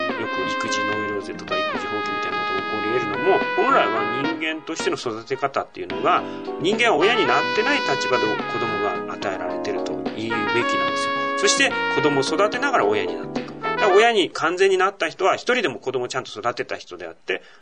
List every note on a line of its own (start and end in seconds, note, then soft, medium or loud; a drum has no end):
0.00 0.16 A#1 medium
0.00 0.33 C4 medium
0.00 0.33 C#4 medium
0.00 0.33 D#4 medium
0.00 0.33 F4 medium
0.00 0.12 D#5 medium
0.09 0.19 C5 medium
0.09 snare medium
0.09 closed hi-hat medium
0.18 0.26 A#4 medium
0.24 0.65 C5 medium
0.24 muted fingered electric bass stroke soft
0.37 0.47 D#2 medium
0.37 0.62 C4 medium
0.37 0.63 C#4 soft
0.37 0.63 D#4 medium
0.37 0.63 G#4 medium
0.37 closed hi-hat medium
0.64 0.75 F#1 medium
0.64 0.92 C4 medium
0.64 0.92 C#4 soft
0.64 0.93 D#4 soft
0.64 0.93 G#4 medium
0.64 1.19 C5 medium
0.64 closed hi-hat medium
0.92 1.13 F1 medium
0.92 1.18 G#3 medium
0.92 1.18 A#3 medium
0.92 1.18 D#4 medium
0.92 1.18 G4 medium
0.92 kick medium
0.92 closed hi-hat medium
1.20 1.46 G#3 medium
1.20 1.46 A#3 medium
1.20 1.46 D#4 medium
1.20 1.47 G4 medium
1.20 closed hi-hat medium
1.34 1.55 F2 medium
1.47 1.99 G#3 medium
1.47 1.99 A#3 medium
1.47 1.99 D#4 soft
1.47 1.99 G4 medium
1.47 1.79 D#5 medium
1.47 kick medium
1.47 closed hi-hat medium
1.62 1.83 F1 medium
1.75 2.32 G#4 medium
1.75 snare loud
1.75 closed hi-hat medium
1.90 muted fingered electric bass stroke soft
2.03 2.14 A#1 medium
2.03 2.29 G#3 medium
2.03 2.29 A#3 medium
2.03 2.29 D#4 medium
2.03 2.29 G4 medium
2.03 closed hi-hat medium
2.30 2.42 A#1 medium
2.30 2.58 G#3 medium
2.30 2.58 A#3 medium
2.30 2.57 D#4 medium
2.30 2.59 G#4 medium
2.30 3.16 G#4 medium
2.30 closed hi-hat medium
2.57 2.79 C#2 medium
2.57 2.83 F#3 medium
2.57 2.83 B3 medium
2.57 2.84 D#4 medium
2.57 2.83 E4 medium
2.57 kick loud
2.57 closed hi-hat medium
2.86 3.12 F#3 medium
2.86 3.12 B3 medium
2.86 3.12 D#4 medium
2.86 3.12 E4 medium
2.86 closed hi-hat medium
3.01 3.22 C#3 medium
3.13 3.65 F#3 medium
3.13 3.65 B3 medium
3.13 3.65 D#4 medium
3.13 3.65 E4 medium
3.13 3.71 B4 medium
3.13 kick medium
3.13 closed hi-hat medium
3.29 3.49 C#2 medium
3.41 snare medium
3.41 closed hi-hat medium
3.57 muted fingered electric bass stroke soft
3.69 3.80 F#2 medium
3.69 3.94 F#3 medium
3.69 3.95 B3 soft
3.69 3.94 D#4 medium
3.69 3.98 E4 medium
3.69 3.95 F#4 medium
3.69 closed hi-hat medium
3.96 4.08 B1 medium
3.96 4.25 F#3 medium
3.96 4.25 B3 medium
3.96 4.24 D#4 medium
3.96 4.25 E4 medium
3.96 4.23 G#4 medium
3.96 closed hi-hat medium
4.23 4.35 A#1 medium
4.23 4.33 A#3 medium
4.23 4.33 C#4 medium
4.23 4.33 F4 medium
4.23 4.31 A#4 medium
4.23 kick medium
4.23 snare medium
4.79 4.90 A#1 medium
4.79 4.89 A#3 medium
4.79 4.89 C#4 medium
4.79 4.89 F4 medium
4.79 4.86 A#4 medium
4.79 kick medium
4.79 snare medium
5.90 6.01 A1 medium
5.90 6.15 G3 medium
5.90 6.15 B3 medium
5.90 6.16 D4 medium
5.90 6.16 E4 medium
5.90 kick medium
5.90 crash medium
6.17 6.39 G1 medium
6.17 6.44 G3 medium
6.17 6.44 B3 medium
6.17 6.44 D4 medium
6.17 6.44 E4 medium
6.17 closed hi-hat medium
6.45 6.97 G3 medium
6.45 6.97 B3 medium
6.45 6.97 D4 medium
6.45 6.97 F#4 medium
6.45 muted fingered electric bass stroke soft
6.45 closed hi-hat medium
6.60 7.02 D2 medium
6.72 snare loud
6.72 closed hi-hat medium
7.00 7.22 E2 medium
7.00 7.26 G3 medium
7.00 7.27 B3 medium
7.00 7.27 D4 medium
7.00 7.27 E4 medium
7.00 7.15 G4 medium
7.00 closed hi-hat medium
7.14 7.28 A4 medium
7.26 7.56 G3 medium
7.26 7.56 B3 soft
7.26 7.56 D4 medium
7.26 7.57 E4 medium
7.26 8.10 B4 loud
7.26 closed hi-hat medium
7.43 7.53 B1 medium
7.55 7.77 C#2 loud
7.55 7.82 G#3 medium
7.55 7.82 B3 medium
7.55 7.82 D#4 medium
7.55 7.82 F#4 medium
7.55 kick loud
7.55 closed hi-hat medium
7.84 7.95 G#1 medium
7.84 8.10 G#3 medium
7.84 8.10 B3 medium
7.84 8.10 D#4 medium
7.84 8.10 G#4 medium
7.84 closed hi-hat medium
8.12 8.62 G#3 medium
8.12 8.62 B3 medium
8.12 8.63 D#4 medium
8.12 8.63 F#4 medium
8.12 8.43 B4 medium
8.12 muted fingered electric bass stroke soft
8.12 closed hi-hat medium
8.25 8.68 C#3 loud
8.39 9.02 G#4 medium
8.39 kick medium
8.39 snare loud
8.39 closed hi-hat medium
8.66 8.77 F2 medium
8.66 8.92 G#3 medium
8.66 8.93 B3 medium
8.66 8.93 D#4 medium
8.66 8.93 F#4 medium
8.66 closed hi-hat medium
8.94 9.15 A#1 medium
8.94 9.22 G#3 medium
8.94 9.22 B3 medium
8.94 9.20 D#4 medium
8.94 9.22 G#4 medium
8.94 closed hi-hat medium
9.21 9.33 G#1 medium
9.21 9.47 A#3 medium
9.21 9.47 C#4 medium
9.21 9.47 D#4 medium
9.21 9.47 F#4 loud
9.21 kick loud
9.21 closed hi-hat medium
9.48 9.70 F#1 medium
9.48 9.74 A#3 medium
9.48 9.74 C#4 medium
9.48 9.74 D#4 medium
9.48 9.75 F4 medium
9.48 closed hi-hat medium
9.75 10.27 A#3 medium
9.75 10.27 C#4 medium
9.75 10.27 D#4 medium
9.75 10.27 F#4 medium
9.75 muted fingered electric bass stroke soft
9.75 closed hi-hat medium
9.91 10.32 C#2 medium
10.06 snare loud
10.06 closed hi-hat medium
10.30 10.53 D#2 medium
10.30 10.57 A#3 medium
10.30 10.57 C#4 medium
10.30 10.58 D#4 medium
10.30 10.58 F4 medium
10.30 10.46 G#4 medium
10.30 10.35 A#4 medium
10.30 closed hi-hat medium
10.47 10.63 A#4 medium
10.58 10.87 A#3 medium
10.58 10.86 C#4 medium
10.58 10.87 D#4 medium
10.58 10.87 F#4 medium
10.58 11.44 C#5 loud
10.58 closed hi-hat medium
10.74 10.84 G#1 medium
10.86 11.09 F#1 loud
10.86 11.12 B3 medium
10.86 11.12 C#4 medium
10.86 11.13 E4 medium
10.86 11.13 G#4 medium
10.86 kick loud
10.86 closed hi-hat medium
11.15 11.26 C#2 medium
11.15 11.40 B3 medium
11.15 11.40 C#4 medium
11.15 11.41 E4 medium
11.15 11.41 G#4 medium
11.15 closed hi-hat medium
11.43 11.93 B3 medium
11.43 11.93 C#4 medium
11.43 11.93 E4 medium
11.43 11.93 B4 medium
11.43 11.56 C#5 medium
11.43 muted fingered electric bass stroke soft
11.43 closed hi-hat medium
11.57 12.01 F#2 medium
11.71 12.29 A#4 medium
11.71 kick medium
11.71 snare medium
11.99 12.09 A#1 medium
11.99 12.24 B3 medium
11.99 12.24 C#4 medium
11.99 12.24 E4 soft
11.99 12.24 G#4 medium
11.99 high tom medium
12.13 mid tom medium
12.26 12.47 F#1 medium
12.26 12.52 B3 medium
12.26 12.54 C#4 medium
12.26 12.52 E4 medium
12.26 12.54 A#4 medium
12.26 mid tom medium
12.53 12.64 A1 medium
12.53 12.78 B3 medium
12.53 12.78 D4 medium
12.53 12.78 E4 medium
12.53 12.79 G4 medium
12.53 kick loud
12.53 closed hi-hat medium
12.81 13.02 G1 medium
12.81 13.05 B3 medium
12.81 13.06 D4 medium
12.81 13.06 E4 medium
12.81 13.06 A4 medium
12.81 closed hi-hat medium
13.06 13.58 B3 medium
13.06 13.58 D4 medium
13.06 13.58 E4 medium
13.06 13.58 G4 medium
13.06 muted fingered electric bass stroke soft
13.06 closed hi-hat medium
13.23 13.65 D2 medium
13.36 snare loud
13.36 closed hi-hat medium
13.63 13.85 E2 medium
13.63 13.88 B3 medium
13.63 13.89 D4 medium
13.63 13.89 E4 soft
13.63 13.89 G4 medium
13.63 13.76 A4 medium
13.63 closed hi-hat medium
13.77 13.91 B4 medium
13.90 14.03 B3 medium
13.90 14.03 D4 medium
13.90 14.03 E4 medium
13.90 14.03 A4 medium
13.90 14.03 D5 medium
13.90 closed hi-hat medium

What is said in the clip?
よく育児ノイローゼとか育児放棄みたいなことが起こり得るのも、本来は人間としての育て方っていうのが、人間は親になってない立場で子供が与えられてると言うべきなんですよ。そして子供を育てながら親になっていく。だから親に完全になった人は一人でも子供をちゃんと育てた人であって、